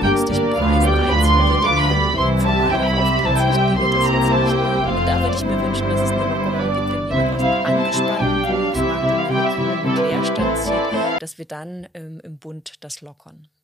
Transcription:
0.02 double bass section G1, cello section G2, viola section A#3 D4, violin section G4 A#4 G5
0.29 double bass section G1, cello section G2, viola section A#3 D4, violin section G4 A#4 D5
0.56 cello section D2, double bass section D2, viola section F3 D4, violin section F4 B4 F5
0.82 viola section G3 B3, violin section G4 D5 G5
1.10 double bass section D2, cello section D2, viola section F3 D4, violin section F4 B4 B5
1.26 violin section C6
1.36 viola section G3 B3, violin section G4 D5
1.63 double bass section D2, cello section D2, viola section F3 D4, violin section F4 B4 D6
1.78 violin section B5
1.89 viola section G3 B3, violin section G4 D5
2.16 cello section C2, double bass section C2, viola section E3 E4, violin section E4 C5 C6
2.44 viola section G3 C4, violin section G4 E5 A5
2.71 double bass section C2, cello section C2, viola section E3 E4, violin section E4 C5 G5
2.84 violin section B5
2.98 viola section G3 C4, violin section G4 E5
3.24 double bass section C2, cello section C2, viola section E3 E4, violin section E4 C5 A5
3.37 violin section G5
3.52 viola section G3 C4, violin section G4 E5
3.78 double bass section C2, cello section C2, viola section A#3 E4, violin section G4 C5 C6
4.05 violin section A#5
4.33 violin section A5
4.47 violin section G5
4.87 double bass section F1, cello section F2, viola section A3 C4, violin section F4 C5 F5
5.28 violin section D5
5.42 double bass section G1, cello section G2, viola section G3 C4, violin section E4 C5
6.55 viola section G3 B3, violin section D4 B4 D5
6.70 violin section D5
7.10 double bass section C2, cello section C3, viola section G3 C4, violin section E4 C5 E5
7.39 cello section C3, viola section G3 C4, violin section E4 C5 F5
7.65 cello section C3, viola section G3 C4, violin section E4 C5 E5
7.78 violin section A5
7.94 cello section C3, viola section G3 C4, violin section E4 C5
8.20 double bass section B1, cello section B2, viola section G3 D4, violin section D4 G4 G5
8.46 cello section B2, viola section G3 D4, violin section D4 G4 F5
8.75 double bass section C2, cello section C3, viola section G3 C4, violin section E4 G4 E5
9.02 cello section C3, viola section G3 C4, violin section E4 G4
9.18 violin section F5
9.29 cello section C3, viola section G3 C4, violin section E4 G4 G5
9.46 violin section E5
9.57 cello section C3, viola section G3 C4, violin section E4 G4
9.84 cello section C3, viola section G3 C4, violin section E4 G4 A4
9.99 violin section B4
10.11 cello section C3, viola section G3 C4, violin section E4 G4
10.38 double bass section A1, cello section A2, viola section E3 C4, violin section E4 A4 C5
10.65 cello section A2, viola section E3 C4, violin section E4 A4 D5
10.92 cello section A2, viola section E3 C4, violin section E4 A4 C5
11.07 violin section F5

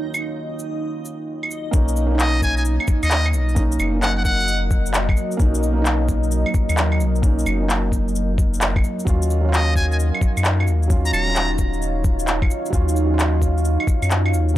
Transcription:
Already playing: felt piano D#2 F#3 A#3 C#4 F4, synth texture D#4 D#5, ambient pad D#4 C#5 F5
0.14 cabasa, claves
0.59 cabasa
1.05 cabasa
1.43 claves
1.51 cabasa
1.71 sub bass B1, felt piano A#3 C#4 D#4, kick, shaker
1.84 ambient pad F#3
1.88 shaker
1.93 ambient pad A#4, cabasa
2.07 felt piano A#3
2.11 felt piano C#4
2.15 felt piano D#4
2.19 muted trumpet D#5, clap, shaker
2.38 ambient pad D#5, kick
2.43 muted trumpet G#5, cabasa
2.57 muted trumpet G#5, shaker
2.65 shaker
2.80 claves
2.88 kick, cabasa
3.03 sub bass D#2, muted trumpet D#5, claves, shaker
3.11 clap, shaker
3.26 claves
3.33 sub bass B1, cabasa
3.49 shaker
3.55 felt piano A#3 C#4, kick, shaker
3.59 felt piano D#4
3.72 shaker
3.79 sub bass F#1, cabasa, claves
3.92 felt piano A#3 C#4
3.96 felt piano D#4
4.02 muted trumpet F#5, clap, shaker
4.18 muted trumpet F#5
4.24 muted trumpet F#5, kick, cabasa
4.40 shaker
4.48 shaker
4.71 kick, cabasa
4.86 shaker
4.94 clap, shaker
5.09 kick, claves
5.17 cabasa
5.32 cabasa, shaker
5.37 sub bass B1, felt piano A#3 C#4, kick, shaker
5.42 felt piano D#4
5.55 shaker
5.63 cabasa
5.74 felt piano A#3
5.78 felt piano C#4
5.82 felt piano D#4, clap, shaker
6.09 kick, cabasa
6.23 shaker
6.31 shaker
6.46 claves
6.54 kick, cabasa
6.69 sub bass D#2, claves, shaker
6.77 clap, shaker
6.92 claves
7.00 sub bass B1, cabasa
7.16 shaker
7.22 felt piano A#3 C#4 D#4, kick, shaker
7.39 shaker
7.46 sub bass F#1, cabasa, claves
7.60 felt piano A#3 C#4 D#4
7.70 clap, shaker
7.92 kick, cabasa
8.08 shaker
8.16 shaker
8.38 kick, cabasa
8.54 shaker
8.61 clap, shaker
8.76 kick, claves
8.84 cabasa
9.00 cabasa, shaker
9.05 sub bass D#2, felt piano F#3 C#4, ambient pad D#4, kick, shaker
9.09 felt piano F4
9.22 ambient pad F5, shaker
9.30 cabasa
9.41 felt piano F#3 C#4
9.49 felt piano F4
9.54 muted trumpet D#5, clap, shaker
9.67 ambient pad C#5
9.76 muted trumpet G#5, kick, cabasa
9.92 muted trumpet G#5, shaker
10.00 shaker
10.15 claves
10.21 kick, cabasa
10.37 sub bass F#2, claves, shaker
10.45 clap, shaker
10.60 claves
10.67 sub bass D#2, cabasa
10.83 shaker
10.88 felt piano F#3 C#4, kick, shaker
10.92 felt piano F4
11.05 muted trumpet A#5, shaker
11.12 sub bass D#1, muted trumpet A#5, cabasa, claves
11.26 felt piano F#3 C#4 F4
11.36 clap, shaker
11.58 kick, cabasa
11.74 shaker
11.82 shaker
12.04 kick, cabasa
12.19 shaker
12.28 clap, shaker
12.42 kick, claves
12.51 cabasa
12.66 cabasa, shaker
12.70 sub bass D#2, felt piano F#3 C#4 F4, kick, shaker
12.89 shaker
12.96 cabasa
13.06 felt piano F#3 C#4
13.14 felt piano F4
13.19 clap, shaker
13.42 kick, cabasa
13.58 shaker
13.65 shaker
13.80 claves
13.87 kick, cabasa
14.02 sub bass F#2, claves, shaker
14.11 clap, shaker
14.26 claves
14.33 sub bass D#2, cabasa
14.49 shaker
14.54 felt piano F#3

